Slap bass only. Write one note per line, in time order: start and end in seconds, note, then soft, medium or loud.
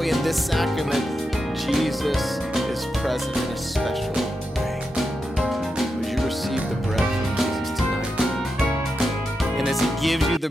0.11 0.34 F#1 medium
0.38 0.50 G1 medium
0.52 0.74 G#1 loud
0.78 0.90 C2 medium
0.92 1.27 D#2 medium
1.33 1.67 A#1 medium
1.73 1.95 A#1 medium
2.00 2.12 B1 medium
2.14 2.36 C2 medium
2.40 2.52 A#1 medium
2.54 2.89 C2 medium
2.95 3.29 C#2 loud
3.35 3.57 D#1 medium
3.60 3.73 E1 medium
3.76 3.98 F1 medium
4.01 4.14 G#1 medium
4.15 4.50 G1 medium
4.55 4.90 F1 medium
4.96 5.18 C#2 medium
5.22 5.34 D2 medium
5.37 5.59 D#2 medium
5.62 5.75 F2 medium
5.76 6.11 D#2 medium
6.17 6.39 D#2 loud
6.43 6.56 F2 medium
6.58 6.80 F#1 medium
6.83 6.96 G1 medium
6.98 7.20 G#1 loud
7.24 7.36 C2 medium
7.39 7.73 D#2 medium
7.78 8.13 G#1 loud
8.19 8.41 B1 medium
8.44 8.57 C2 medium
8.59 8.81 C#2 loud
8.85 8.98 C2 medium
9.00 9.34 G#1 medium
9.40 9.74 A#1 loud
9.80 10.02 A#1 medium
10.05 10.18 C#2 medium
10.21 10.37 A#1 loud